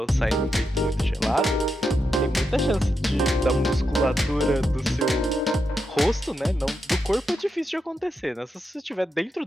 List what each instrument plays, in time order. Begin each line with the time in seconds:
0.09 wobble bass C2, kick, closed hi-hat
0.31 tine electric piano D#4 G4 G#4 A#4, snare, open hi-hat
0.47 wobble bass G1
0.54 kick, clap, closed hi-hat
0.77 tine electric piano D#4 G4 G#4 A#4, open hi-hat
0.92 closed hi-hat
1.00 kick, closed hi-hat
1.15 closed hi-hat
1.22 wobble bass C2, snare, open hi-hat
1.37 tine electric piano D#4 G4 G#4 A#4, closed hi-hat
1.45 kick, clap, closed hi-hat
1.60 closed hi-hat
1.68 open hi-hat
1.83 tine electric piano D4 F4 G4 C5, snare
1.91 wobble bass C2, kick, closed hi-hat
2.13 tine electric piano D4 F4 G4 C5, snare, open hi-hat
2.28 wobble bass G1
2.36 kick, clap, closed hi-hat
2.59 tine electric piano D4 F4 G4 C5, open hi-hat
2.74 closed hi-hat
2.81 kick, closed hi-hat
2.97 closed hi-hat
3.04 wobble bass C2, snare, open hi-hat
3.19 tine electric piano D4 F4 G4 C5, closed hi-hat
3.27 kick, clap, closed hi-hat
3.42 closed hi-hat
3.50 open hi-hat
3.65 tine electric piano D4 F4 G4 C5, snare
3.72 wobble bass C2, kick, closed hi-hat
3.95 tine electric piano D4 D#4 A#4 C5, snare, open hi-hat
4.10 wobble bass G1
4.18 kick, clap, closed hi-hat
4.41 tine electric piano D4 D#4 A#4 C5, open hi-hat
4.56 closed hi-hat
4.63 kick, closed hi-hat
4.79 closed hi-hat
4.86 wobble bass C2, snare, open hi-hat
5.01 tine electric piano D4 D#4 A#4 C5, closed hi-hat
5.09 kick, clap, closed hi-hat
5.24 closed hi-hat
5.32 open hi-hat
5.47 tine electric piano D4 D#4 A#4 C5, snare
5.54 kick, closed hi-hat
5.77 snare, open hi-hat
6.00 kick, clap, closed hi-hat
6.22 open hi-hat
6.38 closed hi-hat
6.45 kick, closed hi-hat
6.60 closed hi-hat
6.68 snare, open hi-hat
6.83 closed hi-hat
6.91 kick, clap, closed hi-hat
7.06 closed hi-hat
7.13 open hi-hat
7.28 snare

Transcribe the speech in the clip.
ou sai num vento muito gelado, tem muita chance de da musculatura do seu rosto, né? Não, do corpo é difícil de acontecer, né? Se você estiver dentro